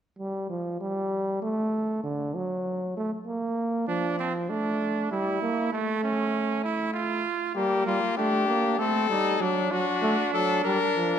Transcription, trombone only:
0.19 0.48 G3 medium
0.50 0.80 F3 medium
0.81 1.41 G3 medium
1.42 2.03 A3 medium
2.04 2.36 D3 medium
2.35 2.96 F#3 medium
2.97 3.11 A3 medium
3.27 3.87 A#3 medium
3.88 4.51 F3 medium
4.50 5.11 A3 medium
5.11 5.41 G3 medium
5.42 5.72 A#3 medium
5.72 7.25 A3 medium
7.56 7.85 G3 medium
7.87 8.00 G3 medium
8.17 8.47 A3 medium
8.48 8.78 A#3 medium
8.79 9.09 A3 medium
9.09 9.40 G3 medium
9.40 9.71 F#3 medium
9.71 9.85 F#3 medium
10.02 10.16 A3 medium
10.34 10.64 F#3 medium
10.65 10.79 G3 medium
10.96 11.18 F3 medium

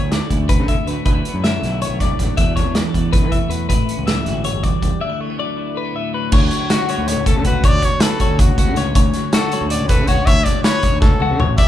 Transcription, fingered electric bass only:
0.03 0.18 D2 medium
0.30 0.61 D2 medium
0.59 0.74 D3 medium
0.87 0.94 D2 medium
1.06 1.21 D2 medium
1.34 1.57 F#2 medium
1.63 1.85 B1 medium
1.89 2.13 B1 medium
2.20 2.27 A1 medium
2.38 2.61 E2 medium
2.66 2.81 E2 medium
2.94 3.24 E2 medium
3.22 3.38 E3 medium
3.49 3.69 E2 medium
3.69 3.85 A1 medium
3.98 4.21 C#2 medium
4.26 4.49 G1 medium
4.54 4.77 G1 medium
4.82 4.90 C#2 medium
6.32 6.48 D2 loud
6.98 7.14 D2 medium
7.17 7.37 C#2 medium
7.35 7.43 D3 medium
7.45 7.61 C#2 medium
7.64 7.79 D2 medium
8.30 8.45 D2 medium
8.48 8.69 C#2 medium
8.67 8.75 D3 medium
8.77 8.93 C#2 medium
8.95 9.11 D2 loud
9.61 9.77 D2 medium
9.81 10.01 C#2 medium
9.99 10.07 D3 medium
10.08 10.24 C#2 medium
10.27 10.43 D2 medium
10.93 11.08 D2 medium
11.11 11.33 C#2 medium
11.31 11.39 D3 medium
11.40 11.55 A1 medium
11.59 11.68 G1 loud

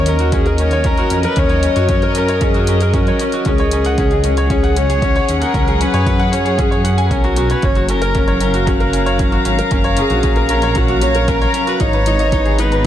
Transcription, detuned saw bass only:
0.00 1.03 D#2 medium
1.11 1.27 F2 medium
1.37 1.68 D#2 medium
1.76 3.11 F#2 loud
3.46 5.20 C#2 loud
5.29 5.44 D#2 medium
5.54 5.85 C#2 medium
5.94 7.10 F#2 loud
7.11 7.55 B1 loud
7.63 9.38 F#1 loud
9.46 9.61 G#1 medium
9.72 10.03 F#1 loud
10.10 11.46 A#1 loud
11.80 12.86 G#1 medium

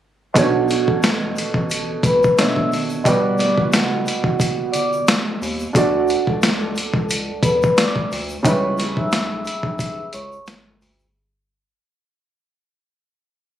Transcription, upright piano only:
0.34 2.33 B2 medium
0.34 2.34 A3 medium
0.34 2.34 D4 medium
0.38 2.35 C#5 medium
2.38 3.03 B2 medium
2.38 3.06 A3 soft
2.38 3.06 D4 medium
2.38 3.06 C#5 medium
3.04 5.70 B2 medium
3.04 5.71 G3 medium
3.04 5.72 F#4 medium
3.08 5.72 B4 medium
5.73 8.40 A3 medium
5.73 8.40 D4 medium
5.73 8.41 F#4 medium
5.77 8.42 D5 medium
8.43 11.09 C#3 medium
8.43 11.10 G3 medium
8.43 11.11 E4 medium
8.47 11.11 B4 medium

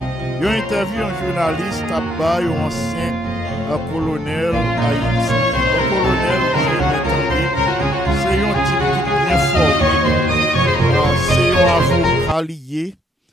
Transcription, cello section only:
0.20 0.28 C3 medium
0.46 0.54 C#3 medium
0.70 0.78 C#3 medium
0.96 1.04 C#3 medium
1.21 1.29 C#3 medium
1.46 1.54 D#2 soft
1.71 1.79 D#2 soft
1.96 2.04 D#2 soft
2.22 2.30 D#2 soft
2.48 2.56 F2 medium
2.73 2.81 F2 soft
2.99 3.07 F2 soft
3.25 3.33 F2 soft
3.50 3.58 F2 soft
3.75 3.83 F2 soft
4.00 4.08 F2 soft
4.26 4.34 F2 soft
4.52 4.60 A#2 medium
4.77 4.85 A#2 medium
5.03 5.11 A#2 medium
5.28 5.36 A#2 medium
5.53 5.61 C3 medium
5.79 5.87 C3 medium
6.04 6.12 C3 medium
6.29 6.37 C3 medium
6.54 6.62 C#3 medium
6.80 6.88 C#3 medium
7.05 7.13 C#3 medium
7.29 7.37 C#3 medium
7.55 7.63 C#3 medium
7.80 7.88 C#3 medium
8.05 8.13 C#3 medium
8.30 8.38 C#3 medium
8.55 8.63 C#3 medium
8.80 8.88 C#3 medium
9.05 9.13 C#3 medium
9.30 9.38 C#3 medium
9.55 9.63 D#2 medium
9.80 9.88 D#2 medium
10.05 10.13 D#2 medium
10.30 10.38 D#2 medium
10.54 10.62 F2 medium
10.79 10.87 F2 medium
11.04 11.12 F2 medium
11.29 11.37 F2 medium
11.54 11.62 F2 medium
11.79 11.87 F2 medium
12.04 12.12 F2 medium
12.29 12.32 F2 medium

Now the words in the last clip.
Yon interview yon jounalist tabba yon ansyen euh, kolonel Haiti. An kolonel mwen remen tende, se yon tip ki bien formé. Uh, se yon avoka liye.